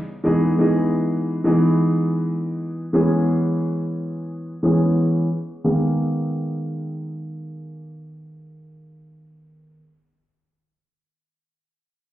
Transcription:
0.24 0.56 E3 medium
0.24 0.56 G#3 medium
0.24 0.56 B3 medium
0.24 0.57 D#4 medium
0.24 0.57 G#4 loud
0.58 1.37 E3 medium
0.58 1.38 G#3 medium
0.58 1.38 B3 medium
0.58 1.38 D#4 medium
0.58 1.38 G#4 loud
1.44 2.84 E3 loud
1.44 2.84 G#3 medium
1.44 2.84 B3 medium
1.44 2.85 D#4 medium
1.44 2.85 G#4 loud
2.93 4.51 E3 medium
2.93 4.51 G#3 medium
2.93 4.51 B3 medium
2.93 4.52 C#4 medium
2.93 4.52 G#4 loud
4.63 5.26 E3 medium
4.63 5.26 G#3 medium
4.63 5.26 B3 medium
4.63 5.27 C#4 medium
4.63 5.27 G#4 loud
5.64 9.80 D#3 medium
5.64 9.80 G#3 medium
5.64 9.80 A#3 medium
5.64 9.80 B3 medium
5.64 9.81 G#4 medium

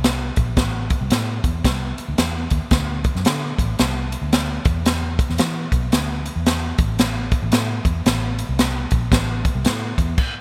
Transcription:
0.00 0.30 C2 medium
0.04 snare loud
0.04 closed hi-hat loud
0.36 0.54 A#1 medium
0.36 kick medium
0.36 closed hi-hat medium
0.57 0.93 A1 loud
0.57 kick loud
0.57 snare loud
0.57 closed hi-hat medium
0.90 kick medium
0.90 closed hi-hat medium
1.01 1.09 C2 medium
1.10 1.38 A2 loud
1.10 snare loud
1.10 closed hi-hat loud
1.44 1.61 E2 medium
1.44 kick medium
1.44 closed hi-hat medium
1.64 1.92 C2 medium
1.64 kick medium
1.64 snare loud
1.64 closed hi-hat medium
1.98 muted fingered electric bass stroke soft
1.98 closed hi-hat medium
2.08 2.16 D2 medium
2.18 2.46 E2 medium
2.18 snare loud
2.18 closed hi-hat loud
2.50 2.60 D#2 loud
2.50 kick medium
2.50 closed hi-hat medium
2.71 3.07 D2 medium
2.71 kick loud
2.71 snare loud
2.71 closed hi-hat medium
3.04 kick medium
3.04 closed hi-hat medium
3.15 3.23 F#2 medium
3.15 snare soft
3.25 3.52 D3 loud
3.25 snare loud
3.25 closed hi-hat medium
3.58 3.75 A1 medium
3.58 kick medium
3.58 closed hi-hat medium
3.79 4.15 C2 medium
3.79 snare loud
3.79 closed hi-hat medium
4.12 closed hi-hat medium
4.22 4.57 D2 medium
4.33 snare loud
4.33 closed hi-hat loud
4.65 5.18 E2 loud
4.65 kick loud
4.65 closed hi-hat medium
4.86 snare loud
4.86 closed hi-hat medium
5.19 kick medium
5.19 closed hi-hat medium
5.29 5.38 E2 medium
5.29 snare soft
5.38 5.67 E3 loud
5.38 snare loud
5.38 closed hi-hat loud
5.72 5.89 B1 medium
5.72 kick medium
5.72 closed hi-hat medium
5.92 6.28 D2 medium
5.92 snare loud
5.92 closed hi-hat loud
6.26 closed hi-hat medium
6.36 6.71 E2 medium
6.46 snare loud
6.46 closed hi-hat medium
6.78 7.31 A1 loud
6.78 kick loud
6.78 closed hi-hat medium
6.99 snare loud
6.99 closed hi-hat medium
7.32 kick medium
7.32 closed hi-hat medium
7.42 7.52 A1 medium
7.52 7.80 A2 loud
7.52 snare loud
7.52 closed hi-hat loud
7.85 8.02 E2 medium
7.85 kick medium
7.85 closed hi-hat medium
8.06 8.41 A1 loud
8.06 snare loud
8.06 closed hi-hat medium
8.39 closed hi-hat medium
8.49 8.85 C2 medium
8.59 snare loud
8.59 closed hi-hat loud
8.91 9.08 A#1 medium
8.91 kick medium
8.91 closed hi-hat medium
9.12 9.47 A1 loud
9.12 kick loud
9.12 snare loud
9.12 closed hi-hat medium
9.45 kick medium
9.45 closed hi-hat medium
9.55 9.66 C2 medium
9.65 9.92 A2 loud
9.65 snare loud
9.65 closed hi-hat loud
9.98 10.15 E2 medium
9.98 kick medium
9.98 closed hi-hat medium
10.18 kick loud
10.18 crash loud

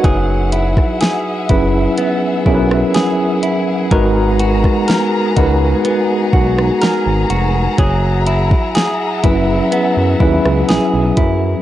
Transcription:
0.00 1.61 B3 medium
0.00 0.27 D#4 medium
0.00 0.52 F#4 medium
0.00 0.27 B4 medium
0.00 7.75 F#5 medium
0.04 0.79 F#1 loud
0.04 3.91 F#3 medium
0.04 11.61 G#4 medium
0.04 1.01 G#4 medium
0.04 3.88 E5 medium
0.04 kick loud
0.04 closed hi-hat medium
0.52 1.48 E4 medium
0.52 closed hi-hat medium
0.77 kick loud
0.77 cross-stick medium
1.01 2.94 G#4 medium
1.01 snare loud
1.01 closed hi-hat medium
1.49 1.87 F#1 loud
1.49 2.16 F#3 medium
1.49 2.16 C#4 medium
1.49 2.45 E4 medium
1.49 2.17 E4 medium
1.49 2.17 G#4 medium
1.49 2.17 B4 medium
1.49 kick loud
1.49 closed hi-hat medium
1.98 4.91 B3 medium
1.98 closed hi-hat medium
2.46 2.83 B1 medium
2.46 3.46 F#3 medium
2.46 3.47 C#4 medium
2.46 3.42 E4 medium
2.46 3.47 E4 medium
2.46 3.47 G#4 medium
2.46 2.54 A#4 medium
2.46 kick medium
2.54 3.51 B4 loud
2.71 cross-stick loud
2.94 3.91 G#4 medium
2.94 snare loud
2.94 closed hi-hat medium
3.43 4.01 E4 medium
3.43 closed hi-hat medium
3.91 4.66 G#1 loud
3.91 7.78 G#3 medium
3.91 4.92 G#3 loud
3.91 7.75 B3 medium
3.91 4.92 D#4 loud
3.91 4.92 F#4 loud
3.91 4.87 A#4 medium
3.91 4.92 A#4 loud
3.91 4.92 B4 loud
3.91 5.83 A#5 medium
3.91 kick loud
3.91 closed hi-hat medium
4.39 5.36 F#4 medium
4.39 closed hi-hat medium
4.64 kick loud
4.64 cross-stick medium
4.88 6.80 A#4 medium
4.88 snare loud
4.88 closed hi-hat medium
5.36 5.74 C#2 loud
5.36 6.70 G#3 medium
5.36 6.70 D#4 medium
5.36 6.33 F#4 medium
5.36 6.71 F#4 medium
5.36 6.71 A#4 medium
5.36 6.71 B4 loud
5.36 kick medium
5.36 closed hi-hat medium
5.85 9.35 B3 medium
5.85 11.61 A#5 medium
5.85 closed hi-hat medium
6.33 6.71 B1 medium
6.33 7.30 F#4 medium
6.33 kick loud
6.58 cross-stick loud
6.82 7.78 A#4 medium
6.82 snare loud
6.82 closed hi-hat medium
7.06 7.25 G#1 loud
7.30 7.68 F1 loud
7.30 8.27 F#4 medium
7.30 closed hi-hat medium
7.78 8.53 F#1 loud
7.78 11.61 F#3 medium
7.78 8.75 G#4 medium
7.78 11.61 E5 medium
7.78 11.61 F#5 medium
7.78 kick loud
7.78 closed hi-hat medium
8.27 9.22 E4 medium
8.27 closed hi-hat medium
8.51 kick loud
8.75 10.68 G#4 medium
8.75 snare loud
8.75 closed hi-hat medium
9.23 9.61 F#1 medium
9.23 9.90 F#3 medium
9.23 9.91 C#4 medium
9.23 10.19 E4 medium
9.23 9.91 E4 medium
9.23 9.91 G#4 medium
9.23 9.91 B4 medium
9.23 kick loud
9.23 closed hi-hat medium
9.72 11.61 B3 medium
9.72 closed hi-hat medium
9.97 10.15 F#2 loud
10.20 10.39 D#2 medium
10.20 11.21 F#3 medium
10.20 11.21 C#4 medium
10.20 11.16 E4 medium
10.20 11.21 E4 medium
10.20 11.21 G#4 medium
10.20 11.21 B4 loud
10.20 kick loud
10.45 10.64 C#2 loud
10.45 cross-stick loud
10.69 10.79 B1 soft
10.69 11.61 G#4 medium
10.69 snare loud
10.69 closed hi-hat medium
10.94 11.12 B1 medium
11.17 11.55 F#2 loud
11.17 11.61 E4 medium
11.17 kick medium
11.17 closed hi-hat medium

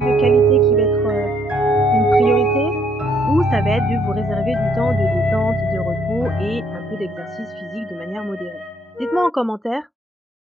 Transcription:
0.00 1.49 C#2 medium
0.00 2.87 F#3 soft
0.00 0.60 C#4 soft
0.00 0.71 D#4 soft
0.00 0.97 F#4 soft
0.00 0.43 G#5 medium
0.00 0.86 G#5 medium
0.00 3.85 B5 medium
0.00 3.84 B6 medium
0.00 1.02 C7 medium
0.22 1.73 G#2 soft
0.46 1.98 G#3 soft
0.72 1.23 D#4 soft
0.72 1.11 D#5 medium
0.98 2.48 F#4 soft
1.09 1.51 F5 medium
1.09 3.04 A#5 medium
1.09 1.75 A#6 medium
1.24 2.22 D#4 soft
1.49 3.04 C#2 soft
1.49 2.26 F#5 medium
1.49 3.04 G#5 medium
1.49 3.04 G#6 medium
1.74 3.04 G#2 soft
1.99 3.03 G#3 soft
2.22 2.73 D#4 soft
2.22 3.03 C#5 soft
2.22 3.00 G#5 medium
2.22 3.02 C#6 medium
2.49 3.03 F#4 soft
2.74 3.03 D#4 soft
2.99 4.54 C2 soft
2.99 6.29 E5 medium
2.99 3.41 A5 soft
2.99 6.29 E6 medium
3.26 4.83 G2 soft
3.39 3.78 G5 medium
3.52 5.09 E3 soft
3.77 4.28 C4 soft
3.77 4.20 F#5 soft
3.77 7.17 F#5 soft
3.77 5.13 F#6 medium
4.04 5.65 G4 soft
4.18 6.26 E5 medium
4.29 5.37 C4 soft
4.53 6.29 C2 soft
4.53 6.24 G5 soft
4.53 6.23 G6 medium
4.84 6.30 G2 soft
5.10 6.29 E3 soft
5.38 5.94 C4 soft
5.66 6.30 G4 soft
5.95 6.29 C4 soft
6.20 9.31 F#2 soft
6.20 9.31 F#3 soft
6.20 9.31 C#4 soft
6.20 9.31 D#4 soft
6.20 9.31 A#4 soft
6.25 8.68 D#5 soft
6.25 9.31 G5 soft
6.25 9.31 G6 medium
7.17 9.31 F#5 soft
7.17 9.31 F#6 soft
8.94 9.31 A#4 soft

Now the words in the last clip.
de qualité qui va être euh, une priorité? Ou ça va être de vous réserver du temps de détente, de repos et un peu d'exercice physique de manière modérée? Dites-moi en commentaire